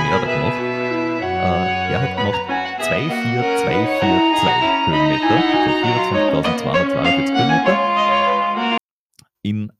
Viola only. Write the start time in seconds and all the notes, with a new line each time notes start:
Already playing: G#4
0.11 A#4
0.26 G#4
0.58 F#4
0.90 E4
1.21 F#4
1.70 G#4
1.86 A#4
2.02 B4
2.17 B3
2.48 C#4
2.79 B3
3.09 A#3
3.40 C#4
3.71 D#4
4.02 E4
4.32 D#4
4.62 C#4
4.92 D#4
5.22 E4
5.53 F#4
5.83 F#3
6.13 G#3
6.43 A#3
6.73 C#4
7.04 B3
7.34 A#3
7.65 G#3
8.56 A#3